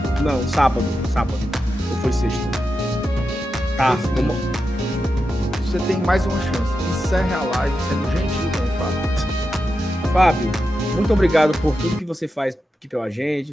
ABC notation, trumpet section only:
X:1
M:4/4
L:1/8
Q:1/4=120
K:Fm
V:1 name="Trumpet section"
f z6 A- | A2 e2 d4 | c2 B4 z A | c2 c2 B3 c |
e3 e4 A | c2 c2 B2 z e |]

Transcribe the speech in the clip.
Não, sábado, sábado então. Ou foi sexta? Tá, o seguinte. vamos- Hum. Você tem mais uma chance. Encerre a live sendo gentil com o Fábio. Fábio, muito obrigado por tudo que você faz aqui pela gente.